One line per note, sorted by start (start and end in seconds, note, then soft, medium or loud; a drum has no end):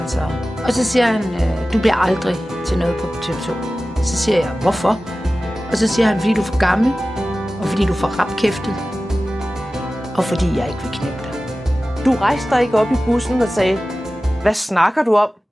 0.00 0.21 B3 medium
0.00 0.22 E4 medium
0.00 0.22 G4 medium
0.00 0.25 B4 soft
0.00 0.26 C5 soft
0.00 0.25 E5 medium
0.11 0.72 G2 medium
0.11 0.39 C3 medium
0.11 pandeiro medium
0.11 shaker medium
0.11 surdo medium
0.28 0.73 B3 medium
0.28 0.74 E4 medium
0.28 0.74 G4 medium
0.28 0.43 B4 soft
0.28 0.43 C5 soft
0.28 0.43 E5 soft
0.28 pandeiro soft
0.28 shaker soft
0.43 0.58 G4 soft
0.43 0.58 B4 medium
0.43 0.59 C5 soft
0.43 0.56 E5 medium
0.43 pandeiro medium
0.43 surdo soft
0.57 0.72 E3 medium
0.57 0.74 B4 medium
0.57 0.74 C5 soft
0.57 0.73 E5 medium
0.57 pandeiro medium
0.57 shaker medium
0.57 surdo soft
0.75 1.37 F3 medium
0.75 1.17 F3 medium
0.75 0.87 C4 medium
0.75 0.87 E4 medium
0.75 0.90 F4 medium
0.75 0.91 A4 medium
0.75 0.87 A4 medium
0.75 0.91 C5 medium
0.75 0.91 E5 medium
0.75 pandeiro medium
0.75 shaker medium
0.75 surdo medium
0.92 1.36 C4 medium
0.92 1.36 E4 medium
0.92 1.36 A4 medium
0.92 1.06 A4 soft
0.92 1.07 C5 soft
0.92 1.07 E5 soft
0.92 pandeiro soft
0.92 shaker soft
1.06 1.20 F4 medium
1.06 1.21 A4 medium
1.06 1.21 C5 medium
1.06 1.22 E5 medium
1.06 pandeiro medium
1.06 shaker medium
1.22 1.36 F3 medium
1.22 muted cavaquinho stroke soft
1.22 pandeiro soft
1.22 shaker medium
1.22 surdo soft
1.39 2.01 C3 soft
1.39 1.81 F3 medium
1.39 1.67 C4 medium
1.39 1.67 E4 soft
1.39 1.67 A4 medium
1.39 pandeiro medium
1.39 shaker medium
1.39 surdo loud
1.56 1.71 A4 soft
1.56 1.71 C5 soft
1.56 1.71 E5 medium
1.56 pandeiro soft
1.56 shaker soft
1.70 1.90 C4 medium
1.70 1.91 E4 medium
1.70 1.86 F4 medium
1.70 1.87 A4 medium
1.70 1.91 A4 soft
1.70 1.86 C5 medium
1.70 1.85 E5 medium
1.70 pandeiro medium
1.70 surdo soft
1.85 2.00 F3 medium
1.85 2.03 A4 soft
1.85 2.02 C5 soft
1.85 2.02 E5 soft
1.85 pandeiro medium
1.85 shaker medium
1.85 surdo soft
2.03 2.45 E3 loud
2.03 2.65 E3 medium
2.03 2.47 B3 medium
2.03 2.47 D4 medium
2.03 2.19 E4 medium
2.03 2.48 G#4 medium
2.03 2.20 G#4 medium
2.03 2.20 B4 medium
2.03 pandeiro medium
2.03 shaker medium
2.03 surdo soft
2.07 2.19 D5 medium
2.20 2.34 G#4 soft
2.20 2.34 B4 soft
2.20 2.34 D5 soft
2.20 pandeiro soft
2.20 shaker soft
2.34 muted cavaquinho stroke soft
2.34 pandeiro medium
2.34 shaker medium
2.49 2.64 E3 medium
2.49 2.77 B3 medium
2.49 2.78 D4 medium
2.49 2.78 G#4 medium
2.49 2.83 G#4 soft
2.49 2.82 B4 soft
2.49 2.81 D5 medium
2.49 pandeiro medium
2.49 shaker medium
2.67 3.29 B2 medium
2.67 2.95 E3 loud
2.67 pandeiro medium
2.67 shaker medium
2.67 surdo medium
2.84 3.30 B3 medium
2.84 3.30 D4 medium
2.84 3.30 G#4 medium
2.84 2.97 G#4 soft
2.84 2.98 B4 soft
2.84 2.99 D5 soft
2.84 pandeiro soft
2.84 shaker soft
2.98 3.14 E4 medium
2.98 3.13 G#4 soft
2.98 3.13 B4 soft
2.98 3.12 D5 soft
2.98 pandeiro medium
2.98 shaker medium
2.98 surdo soft
3.13 3.29 E3 medium
3.13 3.30 G#4 medium
3.13 3.30 B4 medium
3.13 3.29 D5 medium
3.13 pandeiro medium
3.13 shaker medium
3.13 surdo soft
3.30 3.93 E3 medium
3.30 3.73 E3 medium
3.30 3.42 A#3 medium
3.30 3.42 C4 medium
3.30 3.46 E4 medium
3.30 3.42 G4 medium
3.30 3.46 A#4 medium
3.30 3.47 C5 medium
3.30 3.46 E5 medium
3.30 pandeiro medium
3.30 shaker medium
3.30 surdo medium
3.48 3.91 A#3 medium
3.48 3.92 C4 medium
3.48 3.92 G4 medium
3.48 3.62 A#4 soft
3.48 3.62 C5 soft
3.48 3.63 E5 soft
3.48 pandeiro soft
3.48 shaker soft
3.62 3.77 E4 medium
3.62 3.78 A#4 medium
3.62 3.78 C5 medium
3.62 3.79 E5 medium
3.62 pandeiro medium
3.62 shaker medium
3.78 3.93 E3 medium
3.78 muted cavaquinho stroke soft
3.78 pandeiro medium
3.78 shaker medium
3.78 surdo soft
3.96 4.57 E3 medium
3.96 4.37 E3 medium
3.96 4.15 A#3 soft
3.96 4.15 C4 soft
3.96 4.16 G4 medium
3.96 pandeiro medium
3.96 shaker medium
3.96 surdo loud
4.13 4.28 A#4 soft
4.13 4.28 C5 soft
4.13 4.28 E5 medium
4.13 pandeiro soft
4.13 shaker soft
4.27 4.54 A#3 soft
4.27 4.55 C4 medium
4.27 4.43 E4 medium
4.27 4.55 G4 medium
4.27 4.43 A#4 medium
4.27 4.42 C5 medium
4.27 4.41 E5 medium
4.27 pandeiro medium
4.27 shaker medium
4.27 surdo soft
4.42 4.57 C3 medium
4.42 4.59 A#4 soft
4.42 4.58 C5 soft
4.42 4.58 E5 soft
4.42 pandeiro medium
4.42 shaker medium
4.42 surdo soft
4.60 5.21 F2 medium
4.60 4.91 E3 medium
4.60 5.01 F3 medium
4.60 4.91 A3 medium
4.60 4.91 C4 medium
4.60 4.75 F4 medium
4.60 4.76 A4 medium
4.60 4.76 C5 medium
4.60 4.76 E5 medium
4.60 pandeiro medium
4.60 shaker medium
4.60 surdo soft
4.77 4.92 A4 soft
4.77 4.92 C5 soft
4.77 4.92 E5 soft
4.77 pandeiro soft
4.77 shaker soft
4.92 muted cavaquinho stroke soft
4.92 pandeiro medium
5.06 5.34 E3 medium
5.06 5.21 F3 medium
5.06 5.35 A3 medium
5.06 5.35 C4 medium
5.06 5.39 A4 medium
5.06 5.39 C5 medium
5.06 5.38 E5 medium
5.06 pandeiro medium
5.06 shaker medium
5.24 5.86 C3 medium
5.24 5.52 F3 loud
5.24 pandeiro medium
5.24 shaker medium
5.24 surdo loud
5.41 5.84 E3 medium
5.41 5.84 A3 medium
5.41 5.85 C4 medium
5.41 5.54 A4 soft
5.41 5.55 C5 soft
5.41 5.56 E5 soft
5.41 pandeiro soft
5.41 shaker soft
5.55 5.70 F4 soft
5.55 5.70 A4 medium
5.55 5.69 C5 medium
5.55 5.69 E5 medium
5.55 pandeiro medium
5.55 surdo soft
5.70 5.85 F3 medium
5.70 5.87 A4 soft
5.70 5.86 C5 medium
5.70 5.86 E5 medium
5.70 pandeiro medium
5.70 shaker medium
5.70 surdo soft
5.88 6.30 E3 medium
5.88 6.50 E3 medium
5.88 6.19 B3 medium
5.88 6.19 C4 medium
5.88 6.03 E4 medium
5.88 6.19 G4 medium
5.88 6.03 B4 medium
5.88 6.03 C5 medium
5.88 6.03 G5 medium
5.88 pandeiro medium
5.88 shaker medium
5.88 surdo medium
6.05 6.19 B4 soft
6.05 6.18 C5 soft
6.05 6.19 G5 medium
6.05 pandeiro soft
6.05 shaker soft
6.18 6.33 E4 medium
6.18 6.34 B4 medium
6.18 6.33 C5 medium
6.18 6.34 G5 medium
6.18 pandeiro medium
6.18 shaker medium
6.34 6.49 E3 medium
6.34 6.63 B3 medium
6.34 6.63 C4 medium
6.34 6.63 G4 medium
6.34 muted cavaquinho stroke soft
6.34 pandeiro medium
6.34 shaker medium
6.34 surdo soft
6.53 6.94 E3 medium
6.53 6.99 E3 soft
6.53 pandeiro medium
6.53 shaker medium
6.53 surdo loud
6.68 6.96 B3 medium
6.68 6.96 C4 medium
6.68 6.97 G4 medium
6.68 6.82 B4 soft
6.68 6.82 C5 soft
6.68 6.83 G5 soft
6.68 pandeiro soft
6.68 shaker soft
6.82 6.98 E4 medium
6.82 6.98 B4 medium
6.82 6.99 C5 medium
6.82 6.97 G5 medium
6.82 pandeiro medium
6.82 surdo soft
6.98 7.14 F3 medium
6.98 7.59 F3 medium
6.98 7.59 B3 soft
6.98 7.60 D4 medium
6.98 7.15 B4 soft
6.98 7.15 C5 soft
6.98 7.14 G5 soft
6.98 pandeiro medium
6.98 shaker medium
6.98 surdo soft
7.15 7.78 G2 medium
7.15 7.58 G3 loud
7.15 7.31 F4 medium
7.15 7.31 G4 medium
7.15 7.32 B4 medium
7.15 7.32 D5 medium
7.15 pandeiro medium
7.15 shaker medium
7.15 surdo soft
7.33 7.47 G4 soft
7.33 7.47 B4 soft
7.33 7.47 D5 soft
7.33 pandeiro soft
7.33 shaker soft
7.47 muted cavaquinho stroke soft
7.47 pandeiro medium
7.47 shaker medium
7.63 7.91 F3 medium
7.63 7.78 G3 medium
7.63 7.91 B3 medium
7.63 7.92 D4 medium
7.63 7.96 G4 medium
7.63 7.95 B4 medium
7.63 7.95 D5 medium
7.63 pandeiro soft
7.63 shaker medium
7.81 8.42 D3 medium
7.81 8.09 G3 loud
7.81 pandeiro medium
7.81 shaker medium
7.81 surdo medium
7.98 8.57 F3 medium
7.98 8.57 B3 medium
7.98 8.57 D4 medium
7.98 8.11 G4 soft
7.98 8.12 B4 soft
7.98 8.12 D5 soft
7.98 pandeiro soft
7.98 shaker soft
8.11 8.27 F4 soft
8.11 8.27 G4 soft
8.11 8.26 B4 medium
8.11 8.25 D5 soft
8.11 pandeiro medium
8.11 shaker medium
8.11 surdo soft
8.26 8.42 G3 medium
8.26 8.43 G4 soft
8.26 8.43 B4 medium
8.26 8.42 D5 medium
8.26 pandeiro medium
8.26 shaker medium
8.26 surdo soft
8.44 9.06 G2 medium
8.44 8.86 D3 medium
8.44 8.59 F4 medium
8.44 8.60 G4 medium
8.44 8.60 B4 medium
8.44 8.60 D5 medium
8.44 pandeiro medium
8.44 shaker medium
8.44 surdo medium
8.61 9.05 F3 soft
8.61 9.05 B3 medium
8.61 9.05 D4 medium
8.61 8.75 G4 soft
8.61 8.76 B4 soft
8.61 8.76 D5 soft
8.61 pandeiro soft
8.61 shaker soft
8.75 8.90 F4 medium
8.75 8.90 G4 medium
8.75 8.90 B4 medium
8.75 8.90 D5 medium
8.75 pandeiro medium
8.75 shaker medium
8.91 9.06 G3 medium
8.91 muted cavaquinho stroke soft
8.91 pandeiro medium
8.91 shaker medium
8.91 surdo soft
9.09 9.71 D3 medium
9.09 9.28 F3 medium
9.09 9.50 G3 medium
9.09 9.29 B3 medium
9.09 9.29 D4 medium
9.09 pandeiro medium
9.09 shaker medium
9.09 surdo medium
9.26 9.38 G4 soft
9.26 9.39 B4 soft
9.26 9.40 D5 soft
9.26 pandeiro soft
9.26 shaker soft
9.39 9.68 F3 soft
9.39 9.68 B3 soft
9.39 9.68 D4 medium
9.39 9.55 F4 medium
9.39 9.55 G4 medium
9.39 9.55 B4 medium
9.39 9.53 D5 medium
9.39 pandeiro medium
9.39 shaker medium
9.55 9.70 D3 medium
9.55 9.71 G4 soft
9.55 9.72 B4 soft
9.55 9.71 D5 soft
9.55 pandeiro medium
9.55 shaker medium
9.55 surdo soft
9.72 10.34 C3 medium
9.72 10.14 C3 loud
9.72 10.04 G3 soft
9.72 10.04 B3 soft
9.72 10.04 E4 medium
9.72 9.88 G4 medium
9.72 9.88 B4 medium
9.72 9.88 C5 medium
9.72 9.88 E5 medium
9.72 pandeiro medium
9.72 shaker medium
9.72 surdo medium
9.89 10.04 B4 soft
9.89 10.04 C5 soft
9.89 10.04 E5 soft
9.89 pandeiro soft
9.89 shaker soft
10.04 muted cavaquinho stroke soft
10.04 pandeiro medium
10.04 shaker medium
10.19 10.34 C3 medium
10.19 10.48 G3 medium
10.19 10.48 B3 medium
10.19 10.48 E4 medium
10.19 10.52 B4 soft
10.19 10.52 C5 soft
10.19 10.51 E5 medium
10.19 pandeiro medium
10.19 shaker medium
10.38 10.99 G2 medium
10.38 10.65 C3 medium
10.38 pandeiro medium
10.38 shaker medium
10.38 surdo medium
10.54 11.00 G3 medium
10.54 11.00 B3 medium
10.54 11.00 E4 medium
10.54 10.68 B4 soft
10.54 10.67 C5 soft
10.54 10.69 E5 soft
10.54 pandeiro soft
10.54 shaker soft
10.68 10.83 G4 medium
10.68 10.83 B4 soft
10.68 10.84 C5 medium
10.68 10.82 E5 medium
10.68 pandeiro medium
10.68 surdo soft
10.83 10.98 C3 medium
10.83 11.00 B4 medium
10.83 11.00 C5 medium
10.83 10.99 E5 medium
10.83 pandeiro soft
10.83 shaker medium
10.83 surdo soft
11.00 11.63 C3 medium
11.00 11.43 C3 medium
11.00 11.11 F3 medium
11.00 11.12 A3 soft
11.00 11.16 D4 medium
11.00 11.12 D4 medium
11.00 11.16 A4 medium
11.00 11.16 D5 medium
11.00 11.17 F5 medium
11.00 pandeiro medium
11.00 shaker medium
11.00 surdo soft
11.18 11.61 F3 medium
11.18 11.62 A3 medium
11.18 11.62 D4 medium
11.18 11.32 A4 soft
11.18 11.32 D5 soft
11.18 11.33 F5 soft
11.18 pandeiro soft
11.18 shaker soft
11.32 11.46 D4 medium
11.32 11.46 A4 medium
11.32 11.47 D5 medium
11.32 11.47 F5 medium
11.32 pandeiro medium
11.32 shaker medium
11.47 11.62 C3 medium
11.47 muted cavaquinho stroke soft
11.47 pandeiro medium
11.47 shaker medium
11.47 surdo soft
11.66 12.07 C3 medium
11.66 12.27 C3 soft
11.66 11.85 F3 medium
11.66 11.85 A3 medium
11.66 11.86 D4 medium
11.66 pandeiro medium
11.66 shaker medium
11.66 surdo loud
11.83 11.96 A4 soft
11.83 11.97 D5 soft
11.83 11.97 F5 soft
11.83 pandeiro soft
11.83 shaker soft
11.96 12.25 F3 medium
11.96 12.25 A3 medium
11.96 12.12 D4 medium
11.96 12.25 D4 medium
11.96 12.13 A4 medium
11.96 12.12 D5 medium
11.96 12.11 F5 medium
11.96 pandeiro medium
11.96 shaker medium
11.96 surdo soft
12.11 12.26 C3 medium
12.11 12.29 A4 soft
12.11 12.28 D5 soft
12.11 12.28 F5 soft
12.11 pandeiro medium
12.11 shaker medium
12.11 surdo soft
12.30 12.71 D3 loud
12.30 12.91 D3 medium
12.30 12.73 A#3 medium
12.30 12.74 F4 medium
12.30 12.74 A4 medium
12.30 12.45 A#4 medium
12.30 12.45 D5 medium
12.30 12.46 F5 medium
12.30 12.46 A5 medium
12.30 pandeiro medium
12.30 shaker medium
12.30 surdo soft
12.47 12.61 D5 soft
12.47 12.61 F5 soft
12.47 12.62 A5 soft
12.47 pandeiro soft
12.47 shaker soft
12.61 muted cavaquinho stroke soft
12.61 pandeiro medium
12.76 12.91 D3 loud
12.76 13.21 A#3 medium
12.76 13.21 F4 medium
12.76 13.21 A4 medium
12.76 13.09 D5 soft
12.76 13.08 F5 medium
12.76 13.08 A5 medium
12.76 pandeiro medium
12.76 shaker medium
12.94 13.22 D3 loud
12.94 13.56 D3 medium
12.94 pandeiro medium
12.94 shaker medium
12.94 surdo medium
13.10 13.25 D5 soft
13.10 13.25 F5 soft
13.10 13.25 A5 medium
13.10 pandeiro soft
13.10 shaker soft
13.25 13.47 A#3 medium
13.25 13.47 F4 medium
13.25 13.47 A4 medium
13.25 13.41 A#4 soft
13.25 13.39 D5 soft
13.25 13.39 F5 medium
13.25 13.38 A5 medium
13.25 pandeiro medium
13.25 shaker medium
13.25 surdo soft
13.39 13.55 E3 medium
13.39 13.56 D5 medium
13.39 13.56 F5 medium
13.39 13.55 A5 medium
13.39 pandeiro medium
13.39 shaker medium
13.39 surdo soft
13.58 13.99 F3 medium
13.58 14.20 F3 medium
13.58 13.68 C4 medium
13.58 13.69 E4 medium
13.58 13.73 F4 medium
13.58 13.74 A4 medium
13.58 13.69 A4 medium
13.58 13.74 C5 medium
13.58 13.74 E5 medium
13.58 pandeiro medium
13.58 shaker medium
13.58 surdo medium
13.76 14.18 C4 medium
13.76 14.19 E4 medium
13.76 14.19 A4 medium
13.76 13.89 A4 soft
13.76 13.90 C5 soft
13.76 13.90 E5 soft
13.76 pandeiro soft
13.76 shaker soft
13.90 14.05 F4 medium
13.90 14.05 A4 medium
13.90 14.05 C5 medium
13.90 14.06 E5 medium
13.90 pandeiro medium
13.90 shaker medium
14.04 14.19 F3 medium
14.04 muted cavaquinho stroke soft
14.04 pandeiro medium
14.04 shaker medium
14.04 surdo soft
14.23 14.53 C3 soft
14.23 14.53 F3 medium
14.23 14.53 C4 medium
14.23 14.53 E4 medium
14.23 14.53 A4 medium
14.23 pandeiro medium
14.23 shaker medium
14.23 surdo loud
14.40 14.53 A4 soft
14.40 14.53 C5 soft
14.40 14.53 E5 medium
14.40 pandeiro soft
14.40 shaker soft